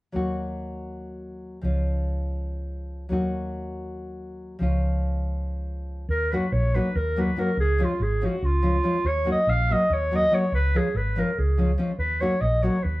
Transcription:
0.12 1.61 D#2 soft
0.12 1.59 F#3 soft
0.12 1.60 A#3 soft
0.12 1.61 D#4 soft
0.12 1.61 F#4 medium
1.61 3.09 C#2 medium
1.61 3.08 F3 soft
1.61 3.09 G#3 soft
1.61 3.10 C#4 soft
1.61 3.10 F4 medium
3.09 4.57 D#2 soft
3.09 4.56 F#3 medium
3.09 4.57 A#3 soft
3.09 4.57 D#4 medium
3.09 4.58 F#4 medium
4.59 6.06 C#2 medium
4.59 6.05 F3 medium
4.59 6.06 G#3 soft
4.59 6.06 C#4 soft
4.59 6.07 F4 medium
6.09 6.35 D#2 medium
6.09 6.33 A#4 medium
6.31 6.44 F#3 medium
6.31 6.44 A#3 soft
6.31 6.45 D#4 medium
6.31 6.45 F#4 medium
6.31 6.54 B4 medium
6.52 6.78 A#1 medium
6.52 6.77 C#5 medium
6.74 6.87 F#3 medium
6.74 6.87 A#3 soft
6.74 6.87 D#4 soft
6.74 6.88 F#4 medium
6.74 6.97 B4 medium
6.95 7.32 D#2 medium
6.95 7.22 A#4 medium
7.16 7.29 F#3 medium
7.16 7.29 A#3 medium
7.16 7.29 D#4 medium
7.16 7.29 F#4 medium
7.16 7.41 B4 medium
7.36 7.48 F#3 medium
7.36 7.49 A#3 soft
7.36 7.49 D#4 medium
7.36 7.49 F#4 medium
7.36 7.58 A#4 medium
7.57 7.83 C#2 medium
7.57 7.86 G#4 medium
7.78 7.91 F3 medium
7.78 7.91 G#3 medium
7.78 7.92 C#4 medium
7.78 7.92 F4 medium
7.84 8.04 F4 medium
8.00 8.26 G#1 medium
8.00 8.27 G#4 medium
8.22 8.34 F3 medium
8.22 8.34 G#3 medium
8.22 8.34 C#4 medium
8.22 8.35 F4 medium
8.22 8.46 F#4 medium
8.42 8.79 C#2 medium
8.42 9.09 F4 medium
8.62 8.75 F3 medium
8.62 8.75 G#3 soft
8.62 8.76 C#4 soft
8.62 8.76 F4 medium
8.83 8.96 F3 medium
8.83 8.96 G#3 medium
8.83 8.96 C#4 medium
8.83 8.96 F4 medium
9.05 9.30 D#2 medium
9.05 9.28 C#5 loud
9.24 9.38 F#3 medium
9.24 9.38 A#3 medium
9.24 9.39 D#4 soft
9.24 9.39 F#4 medium
9.31 9.51 D#5 medium
9.47 9.73 A#1 medium
9.47 9.74 F5 medium
9.69 9.82 F#3 soft
9.69 9.82 A#3 medium
9.69 9.82 D#4 soft
9.69 9.83 F#4 medium
9.69 9.95 D#5 medium
9.90 10.27 D#2 medium
9.90 10.17 C#5 medium
10.11 10.23 F#3 soft
10.11 10.24 A#3 soft
10.11 10.24 D#4 medium
10.11 10.24 F#4 medium
10.16 10.36 D#5 medium
10.30 10.43 F#3 medium
10.30 10.43 A#3 soft
10.30 10.43 D#4 medium
10.30 10.44 F#4 medium
10.30 10.53 C#5 medium
10.52 10.78 C#2 medium
10.52 10.78 B4 medium
10.74 10.86 F3 medium
10.74 10.87 G#3 soft
10.74 10.87 C#4 medium
10.74 10.87 F4 medium
10.74 10.98 G#4 medium
10.94 11.20 G#1 medium
10.94 11.21 B4 medium
11.16 11.29 F3 medium
11.16 11.29 G#3 soft
11.16 11.29 C#4 soft
11.16 11.30 F4 medium
11.16 11.40 A#4 medium
11.38 11.75 C#2 medium
11.38 11.73 G#4 medium
11.58 11.70 F3 medium
11.58 11.71 G#3 soft
11.58 11.71 C#4 soft
11.58 11.71 F4 medium
11.78 11.90 F3 medium
11.78 11.91 G#3 medium
11.78 11.91 C#4 soft
11.78 11.91 F4 medium
11.99 12.24 D#2 medium
11.99 12.22 B4 medium
12.20 12.33 F#3 soft
12.20 12.33 A#3 medium
12.20 12.34 D#4 soft
12.20 12.34 F#4 medium
12.20 12.42 C#5 medium
12.41 12.67 A#1 medium
12.41 12.64 D#5 medium
12.63 12.76 F#3 medium
12.63 12.76 A#3 soft
12.63 12.76 D#4 soft
12.63 12.76 F#4 medium
12.63 12.84 C#5 medium
12.83 13.00 D#2 medium
12.83 13.00 B4 medium

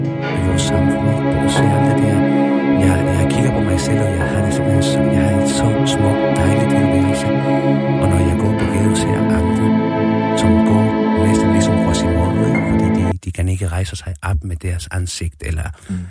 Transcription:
0.00 4.16 C#2 soft
0.00 4.17 C#2 medium
0.00 0.31 C#3 medium
0.00 4.16 C#3 soft
0.00 4.16 C#4 soft
0.00 4.16 E4 soft
0.00 4.16 G#4 soft
0.52 0.84 C#3 soft
1.05 1.36 C#3 soft
1.56 1.89 C#3 medium
1.56 4.68 G#5 soft
1.56 4.19 G#6 soft
2.09 2.41 C#4 soft
2.61 2.93 C#4 soft
3.14 3.46 C#3 medium
3.66 3.98 C#3 soft
4.19 8.36 C#2 soft
4.19 8.36 C#2 medium
4.19 8.36 C#3 soft
4.19 4.52 C#3 medium
4.19 8.36 C#4 soft
4.19 8.36 E4 soft
4.19 8.36 G#4 soft
4.19 7.32 G#6 soft
4.73 5.05 C#3 soft
5.26 5.58 C#3 soft
5.78 6.10 C#3 medium
6.31 6.62 C#4 soft
6.83 7.14 C#4 soft
7.34 7.66 C#3 medium
7.87 8.19 C#3 soft
8.39 12.53 A1 soft
8.39 12.56 A1 medium
8.39 8.70 A2 medium
8.39 12.53 A2 soft
8.39 12.53 C4 soft
8.39 12.54 E4 soft
8.39 12.53 A4 soft
8.91 9.23 A2 soft
9.44 9.75 A2 soft
9.96 10.27 A2 medium
10.49 10.80 A3 soft
11.01 11.32 A3 soft
11.53 11.84 A2 medium
12.05 12.36 A2 soft
12.55 13.12 A1 soft
12.55 13.12 A1 medium
12.55 13.12 A2 soft
12.55 12.88 A2 medium
12.55 13.12 C4 soft
12.55 13.12 E4 soft
12.55 13.12 A4 soft
12.55 13.12 C7 soft

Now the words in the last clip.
i vores samfund, ikke? På at se alt det der. Jeg, jeg kigger på mig selv, og jeg har det simpelthen så, jeg har et så smuk, dejligt tilværelse. Og når jeg går på gaden og ser andre, som går næsten ligesom Quasimodo, ikke? Fordi de, de kan ikke rejse sig op med deres ansigt, eller mm.